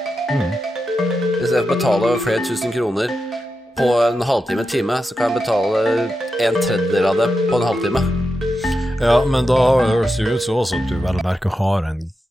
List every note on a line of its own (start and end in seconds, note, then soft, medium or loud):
0.00 0.16 D5 medium
0.06 0.28 E5 medium
0.18 0.39 F5 medium
0.29 0.75 C4 medium
0.29 0.51 D5 medium
0.40 0.62 C5 medium
0.52 0.74 D5 medium
0.64 0.85 E5 medium
0.76 0.97 C5 medium
0.88 1.09 A4 medium
0.99 1.45 F3 medium
0.99 1.20 A#4 medium
1.11 1.32 C5 medium
1.22 1.44 A4 medium
1.34 1.55 A#4 medium
1.45 1.67 A4 medium
1.57 1.79 G4 medium
1.69 2.15 F3 medium
1.69 1.90 F4 medium
1.80 2.02 G4 medium
1.92 2.13 F4 medium
2.04 2.25 E4 medium
2.15 2.36 F4 medium
2.27 2.48 G4 medium
2.38 2.84 C4 medium
2.62 3.31 E5 medium
3.08 3.54 C4 medium
3.08 3.78 C5 medium
3.32 4.01 E5 medium
3.78 4.24 A#3 medium
3.78 4.47 A#4 medium
4.01 4.70 F5 medium
4.49 4.94 A#3 medium
4.72 5.41 A#4 medium
5.18 5.63 C4 medium
5.29 5.50 F5 medium
5.40 5.62 E5 medium
5.52 5.73 F5 medium
5.64 5.85 E5 medium
5.75 5.96 D5 medium
5.86 6.32 C4 medium
5.86 6.07 C5 medium
5.97 6.19 E5 medium
6.10 6.31 D5 medium
6.21 6.42 C5 medium
6.33 6.54 A#4 medium
6.45 6.66 A4 medium
6.55 7.02 F3 medium
6.55 6.77 A#4 medium
6.67 6.89 C5 medium
6.78 7.00 A#4 medium
6.90 7.11 A4 medium
7.01 7.23 G4 medium
7.13 7.35 A4 medium
7.25 7.71 F3 medium
7.25 7.46 A#4 medium
7.37 7.58 A4 medium
7.49 7.70 G4 medium
7.61 7.82 F4 medium
7.72 7.93 E4 medium
7.84 8.05 G4 medium
7.94 8.50 F1 medium
7.94 8.41 F3 medium
8.41 9.09 A4 medium
8.64 9.33 F1 medium
8.64 9.10 C4 medium
9.10 9.33 A4 medium
9.33 9.88 A#1 medium
9.56 10.26 E5 medium
9.79 10.26 A#3 medium
10.03 10.21 A#1 medium
10.03 10.72 D5 medium
10.26 10.72 A#4 medium
10.73 11.21 C2 medium
10.73 11.18 C4 medium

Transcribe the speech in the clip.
Mm. Istedenfor å betale flere tusen kroner på en halvtime, time, så kan jeg betale en tredjedel av det på en halvtime. Ja, men da høres det ut som også at du vel å merke har en